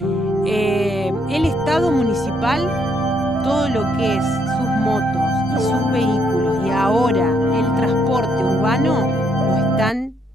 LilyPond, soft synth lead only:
\new Staff \with { instrumentName = "Soft synth lead" } { \time 3/4 \key c \mixolydian \tempo 4 = 54 g'4 bes'4 d''4 | e''4 g''4 a'4 | bes'2 c''8 e''8 | }